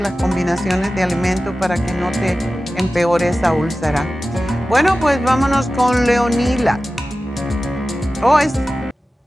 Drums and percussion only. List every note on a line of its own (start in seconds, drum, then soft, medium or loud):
0.05 closed hi-hat medium
0.05 shaker medium
0.19 kick loud
0.19 shaker medium
0.31 closed hi-hat soft
0.31 low woodblock medium
0.31 shaker soft
0.58 closed hi-hat soft
0.58 low woodblock medium
0.58 shaker medium
0.71 finger snap medium
0.71 kick loud
0.71 shaker medium
0.84 closed hi-hat soft
0.84 low woodblock medium
0.84 shaker soft
1.10 closed hi-hat medium
1.10 shaker medium
1.24 kick loud
1.24 shaker medium
1.31 shaker soft
1.37 closed hi-hat soft
1.62 closed hi-hat soft
1.62 shaker medium
1.76 kick loud
1.76 shaker medium
1.88 closed hi-hat soft
1.88 shaker soft
2.14 closed hi-hat soft
2.14 shaker medium
2.28 kick loud
2.28 shaker medium
2.40 closed hi-hat soft
2.40 shaker soft
2.67 closed hi-hat soft
2.67 shaker medium
2.79 finger snap medium
2.79 kick loud
2.79 low woodblock medium
2.79 shaker medium
2.93 shaker soft
3.00 closed hi-hat soft
3.19 closed hi-hat soft
3.19 shaker medium
3.32 kick loud
3.32 shaker medium
3.45 closed hi-hat soft
3.45 shaker soft
3.70 closed hi-hat soft
3.70 shaker medium
3.83 kick loud
3.83 shaker medium
3.96 closed hi-hat soft
3.96 shaker soft
4.22 closed hi-hat medium
4.22 shaker medium
4.36 kick loud
4.36 shaker medium
4.49 closed hi-hat soft
4.49 low woodblock medium
4.49 shaker soft
4.75 closed hi-hat soft
4.75 low woodblock soft
4.75 shaker medium
4.80 low woodblock soft
4.84 finger snap medium
4.84 low woodblock soft
4.88 kick loud
4.88 shaker medium
5.01 closed hi-hat soft
5.01 low woodblock medium
5.01 shaker soft
5.27 closed hi-hat soft
5.27 shaker medium
5.41 kick loud
5.41 shaker medium
5.53 closed hi-hat soft
5.53 shaker soft
5.79 closed hi-hat soft
5.79 shaker medium
5.88 closed hi-hat soft
5.93 kick loud
5.93 shaker medium
5.97 closed hi-hat soft
6.06 closed hi-hat soft
6.06 shaker soft
6.32 closed hi-hat soft
6.32 shaker medium
6.46 kick loud
6.46 shaker medium
6.58 closed hi-hat soft
6.58 shaker soft
6.84 closed hi-hat soft
6.84 shaker medium
6.98 finger snap medium
6.98 kick medium
6.98 low woodblock medium
6.98 shaker medium
7.11 closed hi-hat soft
7.11 shaker soft
7.37 closed hi-hat soft
7.37 shaker medium
7.50 kick loud
7.50 shaker medium
7.63 closed hi-hat soft
7.63 shaker soft
7.89 closed hi-hat soft
7.89 shaker medium
8.02 kick loud
8.02 shaker soft
8.15 closed hi-hat soft
8.15 shaker soft
8.41 closed hi-hat medium
8.41 shaker medium
8.54 kick loud
8.54 shaker medium
8.67 closed hi-hat soft
8.67 low woodblock medium
8.67 shaker soft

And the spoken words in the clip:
las combinaciones de alimentos para que no te empeore esa úlcera. Bueno, pues vámonos con Leonila. Oh, ¿es,